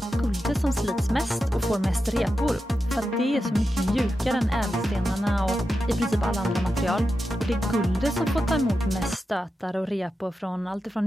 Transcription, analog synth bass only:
0.45 A#1
0.77 A#1
1.09 A#1
1.30 A#2
1.52 A#2
1.62 A#1
2.16 A#1
2.48 A#1
3.88 A#1
4.20 A#1
4.52 A#1
4.74 A#2
4.95 A#2
5.06 A#1
5.59 A#1
5.91 A#1
6.23 A#1
6.45 A#2
6.66 A#2
6.77 A#1
7.31 A#1
7.63 A#1
7.95 A#1
8.16 A#2
8.38 A#2
8.48 A#1
9.02 A#1

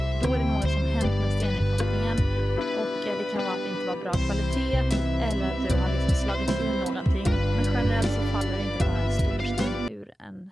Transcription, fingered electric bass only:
Already playing: C2
0.23 D2
0.63 D2
1.02 G1
1.60 G1
2.18 G1
4.13 C2
4.73 C2
5.69 C2
7.25 G1
7.84 G1
8.80 G1

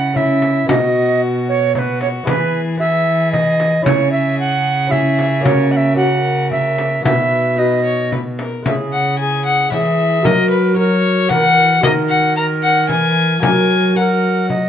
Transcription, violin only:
Already playing: E4
0.16 E4
0.69 F#4
1.75 F#4
2.27 G#4
2.80 G#4
3.86 G#4
4.92 G#4
5.45 A#4
5.97 A#4
7.05 B4
7.59 B4
7.85 C#5
8.12 B4
8.39 A#4
8.65 E5
8.92 F#5
9.19 G#5
9.46 F#5
9.72 E5
10.26 D#5
10.51 B4
10.77 C#5
11.29 F#5
11.83 D#5
12.09 F#5
12.37 A#5
12.63 F#5
12.90 G#5
13.42 G#5
13.96 F#5

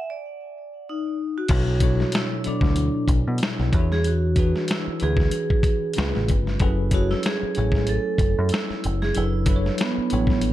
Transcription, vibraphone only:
0.10 D5
0.89 D#4
1.38 F#4
2.16 E4
2.48 D4
3.44 E4
3.92 G#4
4.07 F#4
4.71 E4
5.03 G#4
6.95 F#4
7.11 E4
7.26 G#4
7.89 A4
8.53 E4
9.02 G#4
9.17 E4
9.81 B3

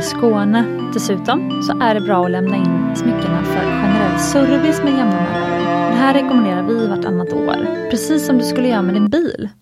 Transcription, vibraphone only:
0.06 D4
0.55 F4
0.79 D4
1.27 C4
1.50 D4
1.99 F4
2.23 A4
2.47 C4
2.96 E4
3.19 D4
3.67 C4
3.91 D4
4.39 E4
4.63 G4
4.87 D4
5.35 F4
5.60 D4
6.07 C4
6.31 D4
6.79 F4
7.03 A4
7.27 A4
7.52 F4
7.75 A4
8.23 A4
8.71 F4
8.94 D4

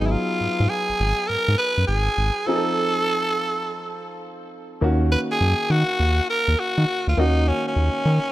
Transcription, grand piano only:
Already playing: F#3 B3 D#4 G#4
2.46 F3 C4 D#4 G#4
2.55 A4
4.81 D#3 A#3 C#4 F#4
7.17 D#3 A#3 C#4 F#4

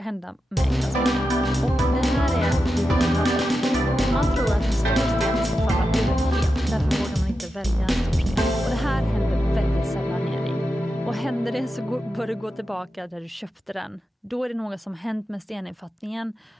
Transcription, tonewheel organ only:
0.57 C4
0.95 C4
1.06 G4
1.68 C4
1.93 C4
2.17 E4
2.42 B4
2.53 C4
2.90 C4
3.01 G4
3.63 C4
3.88 C4
4.12 E4
4.36 B4
4.47 A3
4.85 A3
4.96 E4
5.58 A3
5.83 A3
6.07 C4
6.32 G4
8.38 A3

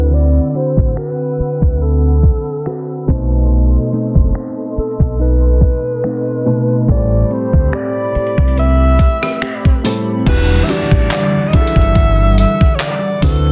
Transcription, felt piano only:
Already playing: D3 C4 E4 F#4 A4
3.08 B2 A3 D#4 C5
6.45 B2 A3 D#4 B4
6.88 A2 G3 C4 A#4
6.96 C5
9.84 A2 G3 C4 A4
10.26 E3 D4 F#4 G4
10.68 E3 D4 F#4 G4
11.53 E3 D4 F#4 G#4
11.61 A4
13.22 D3 C4 E4 F#4 B4

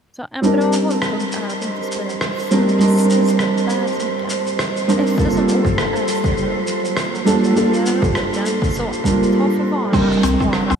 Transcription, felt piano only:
0.41 G3 C4 D4 D#4 A#4
2.51 G3 C4 D4 D#4 A#4
2.79 G3 C4 D4 D#4
2.83 A#4
4.88 G3 C4 D4 D#4 A#4
5.16 G3 A#3 D4 F4 A4
7.25 G3 A#3 D4 F4 A4
7.53 G3 A#3 D4 F4 A4
9.03 G3 A#3 D4 F4 A#4
9.92 G3 C4 D4 D#4 A#4

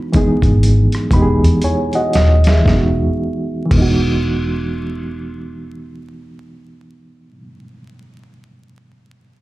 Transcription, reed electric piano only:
Already playing: E3 G#3 B3 D4 D#4 F#4 B4
0.12 E3 G#3 B3 D#4
0.17 G#4
1.12 E3 G#3 B3 D#4 B5
1.16 G4
1.22 G#4
1.64 E4 C#5 G#5
1.95 F#4 D#5 F#5
2.15 D#5
2.48 G#4 E5
2.59 E3
2.64 G#3
2.68 B3 D#4
2.76 F#4
3.65 E3 G#3
3.74 B3
3.78 D#4
3.82 F#4

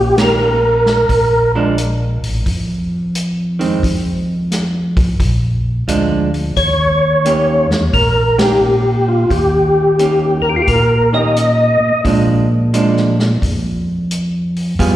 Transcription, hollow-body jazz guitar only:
Already playing: A#3 C#4 G4
0.18 D#3 A#3 C#4 G4
1.55 F3 G#3 D4
3.59 D#3 G#3 C4
5.88 F3 G#3 D4
7.25 D#3 A#3 C#4 G4
8.38 D#3 A#3 C#4 G4
9.99 D#3 A#3 C#4 G4
11.13 D#3 A#3 C#4 G4
12.04 F3 G#3 D4
12.74 F3 G#3 D4
14.79 G3 B3 F4 G#4

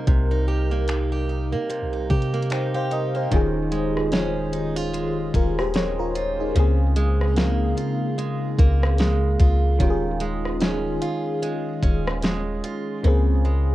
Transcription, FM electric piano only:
Already playing: C3 G3 D#4 A#4
2.52 C5 G5
2.75 C5 F5
2.92 A#4 D#5
3.16 G4 C5
3.31 D#3 C#4 F4
3.35 G#4
5.36 F4 A#4
5.59 G4 C5
5.76 G#4 C#5
5.99 F4 A#4
6.40 D#4 G#4
6.55 C#3 A#3 C4
6.59 G#4
9.79 D#3 C#4 F4
9.83 G4
9.90 G#4
13.03 C#3 A#3 C4
13.08 G#4

